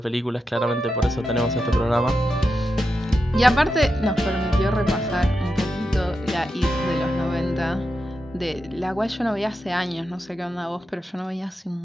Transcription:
0.55 clean electric guitar C5
0.67 clean electric guitar D5
0.89 clean electric guitar E5
1.02 upright bass C2, steel-string acoustic guitar C3, clean electric guitar G5, kick, closed hi-hat
1.24 clean electric guitar E5, closed hi-hat
1.37 steel-string acoustic guitar E3 G3 C4 E4, cross-stick, closed hi-hat
1.59 steel-string acoustic guitar C4 E4, clean electric guitar D5, closed hi-hat
1.72 upright bass C2, steel-string acoustic guitar G2, clean electric guitar C5, kick, closed hi-hat
1.95 clean electric guitar C5, closed hi-hat
2.07 upright bass B1, steel-string acoustic guitar E3 G3 C4 E4, cross-stick, closed hi-hat
2.30 clean electric guitar D5, closed hi-hat
2.42 upright bass A1, steel-string acoustic guitar A2, clean electric guitar C5, kick, closed hi-hat
2.65 closed hi-hat
2.77 steel-string acoustic guitar E3 A3 C4 E4, snare, closed hi-hat
3.00 closed hi-hat
3.12 upright bass E1, steel-string acoustic guitar B2, kick, closed hi-hat
3.34 clean electric guitar C5, closed hi-hat
3.47 steel-string acoustic guitar C3, clean electric guitar D5, snare, closed hi-hat
3.68 clean electric guitar E5, closed hi-hat
3.82 upright bass D2, steel-string acoustic guitar D3, clean electric guitar F5, kick, closed hi-hat
4.04 clean electric guitar E5, closed hi-hat
4.17 upright bass C2, steel-string acoustic guitar D3 A3 C4 F4, pedal steel guitar F4 A4 D5, clean electric guitar F5, snare, closed hi-hat
4.40 closed hi-hat
4.52 upright bass B1, steel-string acoustic guitar A2, clean electric guitar D5, kick, closed hi-hat
4.75 closed hi-hat
4.87 upright bass A1, steel-string acoustic guitar D3 A3 C4 F4, clean electric guitar E5, snare, closed hi-hat
5.08 steel-string acoustic guitar C4 F4, clean electric guitar D5, closed hi-hat
5.23 upright bass G1, steel-string acoustic guitar G2, pedal steel guitar G4 A4 D5, kick, closed hi-hat
5.45 closed hi-hat
5.49 pedal steel guitar B4
5.57 steel-string acoustic guitar D3 G3 B3 G4, snare, closed hi-hat
5.80 closed hi-hat
5.93 upright bass D2, steel-string acoustic guitar D3, kick, closed hi-hat
6.14 closed hi-hat
6.27 steel-string acoustic guitar D3 G3 B3 G4, snare, closed hi-hat
6.49 steel-string acoustic guitar B3 G4, closed hi-hat
6.62 upright bass C2, steel-string acoustic guitar C3 E3 G3 C4 E4, pedal steel guitar G4 B4 D5, clean electric guitar C5, kick, crash
6.84 pedal steel guitar D#5
6.89 pedal steel guitar C5
6.97 pedal steel guitar E5

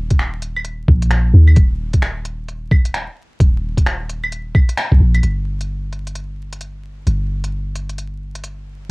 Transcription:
Already playing: 808-style bass D#1
0.11 kick, closed hi-hat
0.19 finger snap
0.42 closed hi-hat
0.56 claves
0.65 closed hi-hat
0.88 808-style bass A#1, kick
1.02 closed hi-hat
1.11 finger snap, closed hi-hat
1.34 808-style bass D#2
1.48 claves
1.56 808-style bass D#1, kick, closed hi-hat
1.93 kick, closed hi-hat
2.02 finger snap
2.25 closed hi-hat
2.48 closed hi-hat
2.71 kick, claves
2.85 closed hi-hat
2.94 finger snap, closed hi-hat
3.40 808-style bass D#1, kick, closed hi-hat
3.77 kick, closed hi-hat
3.86 finger snap
4.09 closed hi-hat
4.24 claves
4.32 closed hi-hat
4.55 kick, claves
4.69 closed hi-hat
4.77 finger snap, closed hi-hat
4.92 808-style bass A#1, kick
5.00 808-style bass A#1
5.15 closed hi-hat, claves
5.23 808-style bass G1, closed hi-hat
5.61 closed hi-hat
5.93 closed hi-hat
6.07 closed hi-hat
6.15 closed hi-hat
6.53 closed hi-hat
6.61 closed hi-hat
7.07 808-style bass G1, closed hi-hat
7.44 closed hi-hat
7.75 closed hi-hat
7.89 closed hi-hat
7.98 closed hi-hat
8.35 closed hi-hat
8.44 closed hi-hat

